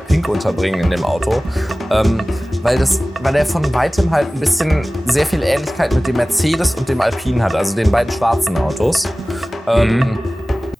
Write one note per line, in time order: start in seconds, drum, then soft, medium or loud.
0.00 djembe slap soft
0.10 bombo low loud
0.10 cowbell medium
0.10 djembe slap soft
0.10 high conga soft
0.10 low conga medium
0.10 djembe bass medium
0.10 shekere medium
0.24 bombo rim medium
0.24 djembe slap medium
0.24 djembe slap soft
0.35 djembe slap medium
0.35 djembe tone medium
0.35 high conga soft
0.48 bombo rim soft
0.48 cowbell soft
0.48 high conga medium
0.48 shekere soft
0.58 high conga soft
0.58 djembe bass medium
0.58 shekere medium
0.73 bombo rim medium
0.73 djembe slap soft
0.83 bombo low loud
0.83 djembe slap medium
0.83 low conga medium
0.97 cowbell soft
0.97 djembe slap loud
0.97 shekere soft
1.07 djembe slap soft
1.07 high conga soft
1.07 djembe bass medium
1.21 bombo rim medium
1.21 djembe slap soft
1.21 djembe bass medium
1.21 shekere soft
1.31 cowbell soft
1.31 djembe slap loud
1.31 djembe slap medium
1.31 shekere medium
1.45 bombo rim soft
1.45 bombo low medium
1.45 high conga medium
1.45 low conga medium
1.56 bombo rim soft
1.56 djembe slap soft
1.56 djembe bass medium
1.56 low conga soft
1.56 djembe bass medium
1.56 shekere soft
1.69 bombo rim medium
1.69 djembe slap loud
1.69 djembe tone medium
1.69 low conga soft
1.69 shekere soft
1.80 cowbell soft
1.80 djembe slap medium
1.80 high conga medium
1.80 shekere soft
1.94 high conga medium
1.94 djembe bass medium
2.04 bombo low loud
2.04 cowbell medium
2.04 djembe slap loud
2.04 djembe bass medium
2.04 low conga medium
2.04 shekere medium
2.19 bombo rim medium
2.28 djembe slap medium
2.28 djembe tone medium
2.28 high conga soft
2.28 djembe bass medium
2.42 high conga medium
2.42 shekere soft
2.52 djembe bass medium
2.52 shekere medium
2.66 bombo rim medium
2.66 djembe slap soft
2.66 high conga soft
2.66 djembe tone loud
2.66 shekere soft
2.76 djembe slap medium
2.76 low conga medium
2.78 bombo low loud
2.78 djembe slap medium
2.90 cowbell soft
2.90 djembe tone soft
2.90 djembe bass medium
2.90 shekere soft
3.00 djembe tone medium
3.00 djembe bass medium
3.15 bombo rim medium
3.15 shekere soft
3.25 cowbell soft
3.25 djembe slap medium
3.25 djembe tone medium
3.25 shekere medium
3.39 bombo low medium
3.39 high conga medium
3.39 djembe tone loud
3.39 low conga medium
3.39 shekere soft
3.49 bombo rim soft
3.49 djembe slap medium
3.49 djembe bass medium
3.62 bombo rim medium
3.62 djembe tone medium
3.62 high conga soft
3.62 djembe bass medium
3.62 shekere soft
3.74 cowbell soft
3.74 djembe slap medium
3.74 djembe tone medium
3.88 djembe slap soft
3.97 bombo low loud
3.97 cowbell medium
3.97 djembe tone medium
3.97 low conga medium
3.97 djembe bass medium
3.97 shekere medium
4.22 djembe slap medium
4.22 djembe tone medium
4.36 cowbell soft
4.36 high conga medium
4.36 shekere soft
4.46 djembe slap loud
4.46 djembe bass medium
4.46 shekere medium
4.60 bombo rim medium
4.60 djembe slap medium
4.60 djembe slap soft
4.60 high conga soft
4.60 shekere soft
4.70 bombo low loud
4.70 djembe slap medium
4.70 low conga medium
4.84 cowbell soft
4.84 djembe tone medium
4.84 shekere soft
4.94 djembe slap medium
4.94 djembe bass medium
5.08 bombo rim medium
5.08 djembe tone medium
5.08 shekere soft
5.18 cowbell soft
5.18 djembe slap medium
5.18 djembe slap loud
5.18 shekere medium
5.32 bombo low medium
5.32 djembe slap medium
5.32 high conga medium
5.32 low conga medium
5.32 shekere soft
5.43 bombo rim soft
5.43 djembe slap medium
5.43 djembe bass medium
5.56 bombo rim medium
5.56 high conga soft
5.56 djembe tone medium
5.56 shekere soft
5.67 cowbell soft
5.67 djembe slap medium
5.81 djembe slap soft
5.81 djembe tone medium
5.91 bombo low loud
5.91 cowbell medium
5.91 djembe slap loud
5.91 djembe bass medium
5.91 low conga medium
5.91 shekere medium
6.04 bombo rim medium
6.04 djembe slap medium
6.15 djembe slap medium
6.15 djembe tone medium
6.15 high conga soft
6.29 cowbell soft
6.29 high conga medium
6.29 shekere soft
6.39 djembe slap medium
6.39 djembe bass medium
6.39 shekere medium
6.53 bombo rim medium
6.53 djembe slap soft
6.53 djembe tone medium
6.53 high conga soft
6.53 shekere soft
6.64 bombo low loud
6.64 djembe slap loud
6.64 low conga medium
6.77 cowbell soft
6.77 djembe slap medium
6.77 djembe tone medium
6.77 shekere soft
6.88 djembe slap medium
6.88 djembe bass medium
7.01 bombo rim medium
7.01 shekere soft
7.11 cowbell soft
7.11 djembe slap medium
7.11 shekere medium
7.25 bombo low medium
7.25 high conga medium
7.25 djembe tone medium
7.25 low conga medium
7.25 shekere soft
7.36 bombo rim soft
7.36 djembe bass medium
7.49 bombo rim medium
7.49 high conga soft
7.49 djembe tone medium
7.49 shekere soft
7.60 cowbell soft
7.60 djembe slap medium
7.84 bombo low medium
7.84 cowbell medium
7.84 djembe slap soft
7.84 djembe tone loud
7.84 djembe bass medium
7.84 low conga medium
7.84 shekere medium
7.98 bombo rim medium
7.98 djembe slap soft
7.98 high conga soft
8.08 bombo rim soft
8.08 djembe slap medium
8.08 djembe tone medium
8.08 high conga soft
8.08 djembe tone loud
8.22 high conga medium
8.32 high conga soft
8.32 djembe tone loud
8.32 djembe bass medium
8.32 shekere medium
8.46 bombo rim medium
8.46 high conga soft
8.56 bombo low medium
8.56 djembe slap medium
8.56 djembe tone medium
8.56 low conga medium
8.70 cowbell medium
8.70 djembe slap soft
8.70 high conga soft
8.70 djembe tone medium
8.70 shekere soft
8.81 djembe tone medium
8.81 djembe bass medium
8.94 bombo rim medium
8.94 shekere soft
9.05 cowbell medium
9.05 djembe slap medium
9.05 djembe slap loud
9.05 high conga soft
9.05 shekere medium
9.18 high conga medium
9.18 low conga medium
9.18 shekere soft
9.28 djembe slap medium
9.28 djembe bass medium
9.41 bombo rim medium
9.41 djembe tone medium
9.41 shekere soft
9.53 cowbell soft
9.53 djembe slap medium
9.76 bombo low medium
9.76 cowbell medium
9.76 high conga soft
9.76 djembe bass medium
9.76 low conga medium
9.76 djembe bass loud
9.90 djembe slap medium
9.90 djembe tone medium
10.01 bombo rim medium
10.01 djembe slap soft
10.01 djembe tone medium
10.01 high conga soft
10.01 djembe tone medium
10.15 cowbell soft
10.15 high conga medium
10.15 djembe tone medium
10.25 high conga soft
10.25 djembe bass medium
10.39 bombo rim soft
10.39 djembe tone medium
10.49 bombo low loud
10.49 djembe slap medium
10.49 djembe bass medium
10.63 cowbell soft
10.63 djembe tone medium